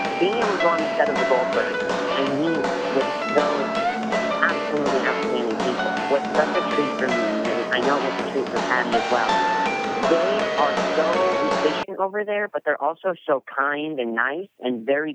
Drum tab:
CC |----------------|----------------|----------------|----------------|
HH |o---o---o---o---|o---o---o---o---|o---o---o---o---|o---o---o---o---|
SD |----o-------o---|----o-------o---|----o-------o---|----o-------o---|
BD |o--o----o--o----|o--o----o--o----|o--o----o--o----|o--o----o--o----|

CC |----------------|----------------|x-x-x-x-x-x-x-x-|x-x-x-x-x-x-x-x-|
HH |o---o---o---o---|o---o---o---o---|----------------|----------------|
SD |----o-------o---|----o-------o---|----o-------o---|----o-------o---|
BD |o--o----o--o----|o--o----o--o----|o-o-----o-o-----|o-o-----o-o-----|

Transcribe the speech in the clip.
being able to go on the set of the Goldbergs and meet with those absolutely outstanding people was such a treat for me. And was, I know it was a treat for Patty as well. They are so efficient over there, but they're also so kind and nice and very